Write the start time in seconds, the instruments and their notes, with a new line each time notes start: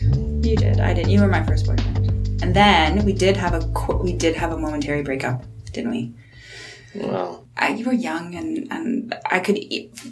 Already playing: upright bass G1
0.13 upright bass D2, kick, shaker
0.43 shaker
0.57 upright bass G1, shaker
0.73 shaker
1.04 upright bass G1, shaker
1.17 shaker
1.34 shaker
1.48 upright bass G1, kick
1.64 shaker
1.78 snare, shaker
1.95 upright bass G1, shaker
2.08 kick
2.25 shaker
2.39 shaker
2.55 upright bass D2, kick, shaker
2.86 shaker
3.00 upright bass A1, kick, shaker
3.16 shaker
3.47 upright bass A1, shaker
3.61 shaker
3.77 shaker
3.91 upright bass A1, kick
4.07 shaker
4.21 snare, shaker
4.37 upright bass A1, shaker
4.51 kick
4.68 shaker
4.82 shaker
4.98 upright bass D#2, kick, shaker
5.29 shaker
5.42 upright bass A1, shaker
5.59 shaker
5.89 upright bass A1, shaker
6.03 shaker
6.19 shaker
6.33 upright bass A1, kick
6.50 shaker
6.63 snare, shaker
6.80 upright bass A1, shaker
6.93 kick
7.10 shaker
7.24 shaker
7.40 upright bass D#2, kick, shaker
7.71 shaker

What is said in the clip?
You did. I did. You were my first boyfriend. And then we did have a we did have a momentary breakup, didn't we? Well, I, you were young, and and I could e-